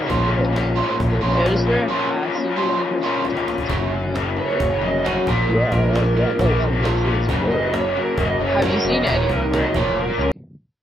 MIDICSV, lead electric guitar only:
0, 0, Header, 1, 2, 480
1, 0, Start_track
1, 0, Tempo, 448430
1, 116, Time_signature, 4, 2, 24, 8
1, 11044, End_track
2, 0, Start_track
2, 0, Title_t, "Lead electric guitar"
2, 0, Program_c, 0, 29
2, 4703, Note_on_c, 0, 73, 91
2, 5160, Note_off_c, 0, 73, 0
2, 5184, Note_on_c, 0, 75, 65
2, 5407, Note_off_c, 0, 75, 0
2, 5419, Note_on_c, 0, 80, 82
2, 5643, Note_on_c, 0, 70, 65
2, 5645, Note_off_c, 0, 80, 0
2, 5898, Note_off_c, 0, 70, 0
2, 5898, Note_on_c, 0, 68, 74
2, 6124, Note_off_c, 0, 68, 0
2, 6135, Note_on_c, 0, 70, 83
2, 7060, Note_off_c, 0, 70, 0
2, 8047, Note_on_c, 0, 75, 84
2, 8277, Note_off_c, 0, 75, 0
2, 8315, Note_on_c, 0, 73, 79
2, 8531, Note_off_c, 0, 73, 0
2, 8569, Note_on_c, 0, 70, 71
2, 8778, Note_off_c, 0, 70, 0
2, 8818, Note_on_c, 0, 75, 77
2, 9022, Note_off_c, 0, 75, 0
2, 9047, Note_on_c, 0, 73, 78
2, 9256, Note_off_c, 0, 73, 0
2, 9267, Note_on_c, 0, 70, 81
2, 9486, Note_off_c, 0, 70, 0
2, 9515, Note_on_c, 0, 75, 82
2, 9730, Note_off_c, 0, 75, 0
2, 9758, Note_on_c, 0, 73, 76
2, 9971, Note_off_c, 0, 73, 0
2, 9987, Note_on_c, 0, 70, 65
2, 10205, Note_off_c, 0, 70, 0
2, 10220, Note_on_c, 0, 75, 79
2, 10440, Note_off_c, 0, 75, 0
2, 10444, Note_on_c, 0, 73, 68
2, 10673, Note_off_c, 0, 73, 0
2, 10695, Note_on_c, 0, 70, 85
2, 10918, Note_off_c, 0, 70, 0
2, 10944, Note_on_c, 0, 70, 83
2, 11044, Note_off_c, 0, 70, 0
2, 11044, End_track
0, 0, End_of_file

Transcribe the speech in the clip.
have to wear a mask, I guess. Yeah, just wear a mask. You'll be the only person in Texas doing it, but Yeah, like, yeah, no one misses work. have you seen anyone wearing a mask?